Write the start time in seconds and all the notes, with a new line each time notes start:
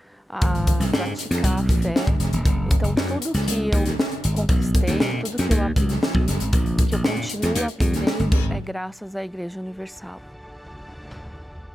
0.42 G#1, kick, closed hi-hat
0.55 closed hi-hat
0.67 kick, closed hi-hat
0.80 C2, snare, closed hi-hat
0.93 G#2, snare
1.05 closed hi-hat
1.19 closed hi-hat
1.31 F2, snare, closed hi-hat
1.44 C2, kick, closed hi-hat
1.57 closed hi-hat
1.69 A#1, kick, closed hi-hat
1.82 closed hi-hat
1.96 snare
2.07 G#1, kick, closed hi-hat
2.20 F1, snare, closed hi-hat
2.33 D#1, closed hi-hat
2.45 F#1, kick, closed hi-hat
2.71 kick, closed hi-hat
2.83 F#1, closed hi-hat
2.96 F#2, snare
3.09 closed hi-hat
3.22 closed hi-hat
3.34 C#2, snare, closed hi-hat
3.48 C#2, closed hi-hat
3.73 D#2, kick, closed hi-hat
3.86 snare, closed hi-hat
4.00 snare
4.12 closed hi-hat
4.24 G#1, closed hi-hat
4.36 closed hi-hat
4.49 B1, kick, closed hi-hat
4.62 closed hi-hat
4.75 kick, closed hi-hat
4.87 D#2, snare, closed hi-hat
5.00 B2, snare
5.25 closed hi-hat
5.38 F#2, snare, closed hi-hat
5.51 D#2, kick, closed hi-hat
5.76 C#2, kick, closed hi-hat
5.89 snare, closed hi-hat
6.03 snare
6.15 B1, kick
6.28 F#1, snare, closed hi-hat
6.40 G#1, closed hi-hat
6.53 A#1, kick, closed hi-hat
6.66 closed hi-hat
6.79 kick, closed hi-hat
6.92 A#1, closed hi-hat
7.04 A#2, snare
7.17 closed hi-hat
7.29 closed hi-hat
7.42 F2, snare, closed hi-hat
7.55 D#2, closed hi-hat
7.68 closed hi-hat
7.80 F2, kick, closed hi-hat
7.94 D#2, snare, closed hi-hat
8.07 snare
8.20 G1, closed hi-hat
8.32 G#1, kick, crash